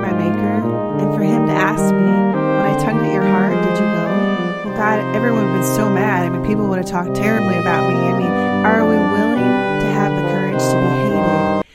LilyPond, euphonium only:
\new Staff \with { instrumentName = "Euphonium" } { \clef bass \time 4/4 \key ees \major \tempo 4 = 104 aes,4 bes,8 d8 ees4 g4 | \key c \minor ees8 d8 ees8 g8 f8 aes8 g8 f8 | c2.~ c8 r8 | c8 bes,8 c4 g,8 g,8 f,8 g,8 |
b,8 d4. c4 g,4 | }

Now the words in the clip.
my Maker and for him to ask me, when I tugged at your heart, did you go? Well, God, everyone would have been so mad. I mean, people would have talked terribly about me. I mean, are we willing to have the courage to be hated